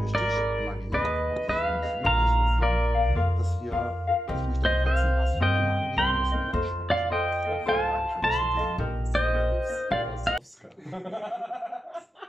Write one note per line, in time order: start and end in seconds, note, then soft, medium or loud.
0.00 0.94 G#1 loud
0.00 0.35 D#4 medium
0.00 0.35 G#4 medium
0.00 0.34 B4 medium
0.00 0.36 D#5 medium
0.15 0.67 A#4 medium
0.15 0.67 D5 loud
0.35 0.91 D#4 medium
0.35 0.92 G#4 medium
0.35 0.91 B4 medium
0.35 0.92 D#5 medium
0.92 1.28 D#2 medium
0.92 1.47 D#4 medium
0.92 1.48 G#4 medium
0.92 1.46 B4 medium
0.92 1.45 B4 medium
0.92 1.48 D#5 medium
0.92 1.49 D#5 medium
1.48 1.85 D#2 medium
1.48 1.83 D#4 medium
1.48 1.82 G#4 medium
1.48 1.83 B4 medium
1.48 2.01 B4 medium
1.48 1.81 D#5 medium
1.48 2.06 F5 medium
1.82 2.03 D#4 soft
1.82 2.03 G#4 soft
1.82 2.04 D#5 medium
2.03 3.16 A#1 loud
2.03 2.59 F4 medium
2.03 2.60 A#4 medium
2.03 2.58 D5 medium
2.03 2.60 F5 medium
2.03 2.58 F5 medium
2.03 2.63 A#5 loud
2.59 2.95 F4 medium
2.59 2.94 A#4 medium
2.59 3.13 A#4 medium
2.59 2.95 D5 medium
2.59 3.14 D5 medium
2.59 2.93 F5 medium
2.95 3.15 F4 soft
2.95 3.15 A#4 soft
2.95 3.16 F5 soft
3.15 3.53 F2 medium
3.15 3.71 F4 medium
3.15 3.72 A#4 medium
3.15 3.70 D5 medium
3.15 3.72 F5 medium
3.71 4.09 F2 medium
3.71 4.07 F4 medium
3.71 4.07 A#4 medium
3.71 4.07 D5 medium
3.71 4.06 F5 medium
4.07 4.28 F4 soft
4.07 4.27 A#4 soft
4.07 4.28 F5 medium
4.28 5.41 C2 loud
4.28 4.84 C4 medium
4.28 4.83 G4 medium
4.28 4.84 A#4 medium
4.28 4.86 D#5 medium
4.65 4.84 C5 medium
4.65 4.86 D#5 medium
4.84 5.40 C4 medium
4.84 5.39 G4 medium
4.84 5.40 A#4 medium
4.84 5.38 C5 medium
4.84 5.41 D#5 medium
4.84 5.42 F5 medium
5.40 5.77 G2 medium
5.40 5.97 C4 medium
5.40 5.95 G4 medium
5.40 5.97 A#4 medium
5.40 5.98 D#5 medium
5.40 5.94 D#5 medium
5.40 5.98 G5 medium
5.96 6.33 C2 medium
5.96 6.32 C4 medium
5.96 6.32 G4 medium
5.96 6.32 A#4 medium
5.96 6.31 D#5 medium
5.96 6.50 G5 medium
5.96 6.50 C6 medium
6.32 6.53 C4 soft
6.32 6.53 A#4 soft
6.32 6.53 D#5 medium
6.53 7.67 F2 loud
6.53 7.09 F4 medium
6.53 7.10 A4 medium
6.53 7.09 C5 medium
6.53 7.11 D#5 medium
6.90 7.09 D5 medium
6.90 7.12 F5 medium
7.10 7.45 F4 medium
7.10 7.44 A4 medium
7.10 7.45 C5 medium
7.10 7.43 D#5 medium
7.10 7.63 D#5 medium
7.10 7.68 G5 medium
7.45 7.65 F4 soft
7.45 7.65 A4 soft
7.45 7.66 D#5 soft
7.66 8.03 C2 medium
7.66 8.22 F4 medium
7.66 8.22 A4 medium
7.66 8.21 C5 medium
7.66 8.22 D#5 medium
7.66 8.20 F5 medium
7.66 8.23 A5 medium
8.22 8.59 B1 medium
8.22 8.58 F4 medium
8.22 8.57 A4 medium
8.22 8.57 C5 medium
8.22 8.56 D#5 medium
8.22 8.76 A5 medium
8.22 8.75 C6 medium
8.57 8.79 F4 soft
8.57 8.79 A4 soft
8.57 8.78 D#5 medium
8.78 9.51 A#1 loud
8.78 9.33 D#4 medium
8.78 9.33 G4 medium
8.78 9.35 A#4 medium
8.78 9.35 D#5 medium
9.15 9.88 C5 medium
9.15 9.91 D#5 medium
9.33 9.70 D#4 medium
9.33 9.69 G4 medium
9.33 9.69 A#4 medium
9.33 9.68 D#5 medium
9.69 9.90 D#4 soft
9.69 9.90 A#4 soft
9.69 9.91 D#5 soft
9.90 10.27 A#1 medium
9.90 10.38 F4 medium
9.90 10.38 G4 medium
9.90 10.38 A#4 medium
9.90 10.38 D5 medium
9.90 10.02 D5 medium
9.90 10.01 F5 medium
10.27 10.38 D#5 medium
10.27 10.38 G5 medium